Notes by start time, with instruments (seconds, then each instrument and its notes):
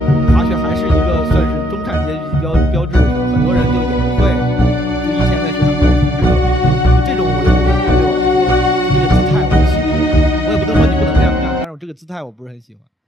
Already playing: french horn section F#3 D#4, cello section A#3, violin section A#4, trumpet D#5
0.07 double bass section D#2, tuba D#2, viola section D#5 F#5, taiko mid
0.27 double bass section D#2, viola section D#5 F#5, taiko
0.68 double bass section D#2, viola section D#5 F#5
0.88 tuba D#2, double bass section D#2, viola section D#5 F#5, taiko
1.09 double bass section D#2, viola section D#5 F#5
1.29 tuba D#2, double bass section D#2, viola section D#5 F#5, taiko
1.92 double bass section D#2, viola section D#5 F#5
2.33 double bass section D#2, viola section D#5 F#5, taiko mid
2.53 tuba D#2, double bass section D#2, viola section D#5 F#5, taiko
2.74 taiko mid
2.94 double bass section B1, tuba B1, french horn section F#3 D4, cello section B3, violin section B4, viola section D5 F#5, trumpet F#5, taiko
3.15 double bass section B1, viola section D5 F#5
3.35 double bass section B1, tuba B1, viola section D5 F#5, taiko mid
3.56 double bass section B1, viola section D5 F#5, taiko
3.97 double bass section B1, viola section D5 F#5
4.18 double bass section B1, tuba B1, viola section D5 F#5, taiko
4.38 double bass section B1, viola section D5 F#5
4.58 double bass section B1, tuba B1, cello section D4, viola section D5 F#5, violin section D5, taiko
5.20 double bass section B1, viola section D5 F#5
5.60 double bass section B1, viola section D5 F#5, taiko mid
5.81 double bass section B1, tuba B1, viola section D5 F#5, taiko
6.02 taiko mid
6.23 double bass section B1, tuba B1, french horn section F#3 D4, cello section F#4, viola section D5 F#5, trumpet F#5, violin section F#5, taiko
6.43 double bass section B1, viola section D5 F#5
6.64 tuba B1, double bass section B1, viola section D5 F#5, taiko mid
6.84 double bass section B1, viola section D5 F#5, taiko
7.04 cello section F#4, violin section F#5
7.25 double bass section B1, viola section D5 F#5
7.45 double bass section B1, tuba B1, viola section D5 F#5, taiko
7.65 double bass section B1, cello section G4, viola section D5 F#5, violin section G5
7.86 tuba B1, double bass section B1, cello section F#4, viola section D5 F#5, violin section F#5, taiko
8.48 double bass section B1, viola section D5 F#5
8.89 double bass section B1, viola section D5 F#5, taiko mid
9.10 double bass section B1, tuba B1, viola section D5 F#5, taiko
9.31 taiko mid
9.51 double bass section D#2, tuba D#2, french horn section F#3 D#4, cello section D#4, viola section D#5 F#5, violin section D#5, trumpet F#5, taiko
9.71 double bass section D#2, viola section D#5 F#5
9.91 double bass section D#2, tuba D#2, viola section D#5 F#5
10.11 double bass section D#2, viola section D#5 F#5, taiko
10.52 double bass section D#2, viola section D#5 F#5
10.74 double bass section D#2, tuba D#2, cello section C#4, violin section C#5, viola section D#5 F#5, taiko
10.95 double bass section D#2, viola section D#5 F#5
11.15 tuba D#2, double bass section D#2, cello section C4, violin section C5, viola section D#5 F#5, taiko